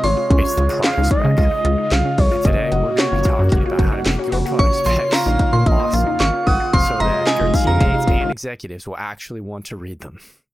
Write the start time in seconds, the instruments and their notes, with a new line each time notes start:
Already playing: analog synth pad C3 G#3 F4
0.04 analog synth bass G#1, synth arpeggio sound F4, analog synth lead C#5, synth bell C6, open hi-hat
0.17 synth arpeggio sound F4
0.31 analog synth bass C#2, analog synth pad C#3 G#3, synth arpeggio sound C#4, analog synth lead C#5, kick, closed hi-hat
0.57 analog synth bass C#2, synth arpeggio sound F4, closed hi-hat
0.84 synth arpeggio sound F4, analog synth lead F5, snare, clap, closed hi-hat
0.98 analog synth bass C#2, synth arpeggio sound D#4
1.11 synth arpeggio sound D#4, analog synth lead D#5, kick, closed hi-hat
1.24 analog synth bass C#3
1.38 analog synth bass C#2, synth arpeggio sound F4, kick, closed hi-hat
1.51 synth arpeggio sound D#4
1.65 analog synth bass C#2, synth arpeggio sound F4, closed hi-hat
1.78 synth arpeggio sound D#4
1.91 analog synth bass C2, analog synth lead F5, snare, clap, closed hi-hat
2.05 synth arpeggio sound C#4
2.18 analog synth bass C2, synth arpeggio sound F4, analog synth lead C#5, kick, open hi-hat
2.31 synth arpeggio sound F4
2.45 analog synth bass F#1, analog synth pad A#3 F#4, synth arpeggio sound C#4, analog synth lead D#5, kick, closed hi-hat
2.72 analog synth bass F#1, synth arpeggio sound F#4, closed hi-hat
2.98 synth arpeggio sound F#4, analog synth lead C#5, snare, clap, closed hi-hat
3.12 analog synth bass F#1, synth arpeggio sound F4
3.25 synth arpeggio sound F4, kick, closed hi-hat
3.39 analog synth bass F#2
3.52 analog synth bass F#1, synth arpeggio sound F#4, kick, closed hi-hat
3.66 synth arpeggio sound F4
3.79 analog synth bass F#1, synth arpeggio sound F#4, kick, closed hi-hat
3.92 synth arpeggio sound D#4
4.06 analog synth bass F1, snare, clap, closed hi-hat
4.19 synth arpeggio sound C#4
4.32 analog synth bass F1, synth arpeggio sound F#4, open hi-hat
4.46 synth arpeggio sound F#4
4.59 analog synth bass A#1, analog synth pad A#3 F4, synth arpeggio sound C#4, analog synth lead C#5, synth bell C#6, kick, closed hi-hat
4.86 analog synth bass A#1, synth arpeggio sound F4, synth bell C6, closed hi-hat
5.13 synth arpeggio sound F4, analog synth lead F5, synth bell A#5, snare, clap, closed hi-hat
5.26 analog synth bass A#1, synth arpeggio sound D#4
5.39 synth arpeggio sound D#4, kick, closed hi-hat
5.53 analog synth bass A#2, synth bell C6
5.66 analog synth bass A#1, synth arpeggio sound F4, analog synth lead D#5, kick, closed hi-hat
5.80 synth arpeggio sound D#4
5.93 analog synth bass A#1, synth arpeggio sound F4, analog synth lead F5, closed hi-hat
6.07 synth arpeggio sound D#4
6.20 analog synth bass G#1, synth bell C#6, snare, clap, closed hi-hat
6.33 synth arpeggio sound C#4
6.47 analog synth bass G#1, synth arpeggio sound F4, analog synth lead F#5, synth bell D#6, kick, open hi-hat
6.60 synth arpeggio sound F4
6.73 analog synth bass F1, analog synth pad C3 G#3, synth arpeggio sound C4, analog synth lead F5, synth bell C6, kick, closed hi-hat
7.00 analog synth bass F1, synth arpeggio sound F4, analog synth lead D#5, synth bell A#5, closed hi-hat
7.27 synth arpeggio sound F4, synth bell G#5, snare, clap, closed hi-hat
7.41 analog synth bass F1, synth arpeggio sound D#4
7.54 synth arpeggio sound D#4, analog synth lead F5, kick, closed hi-hat
7.67 analog synth bass F2, synth bell A#5
7.80 analog synth bass F1, synth arpeggio sound F4, kick, closed hi-hat
7.94 synth arpeggio sound D#4
8.07 analog synth bass F1, synth arpeggio sound F4, kick, closed hi-hat
8.21 synth arpeggio sound C#4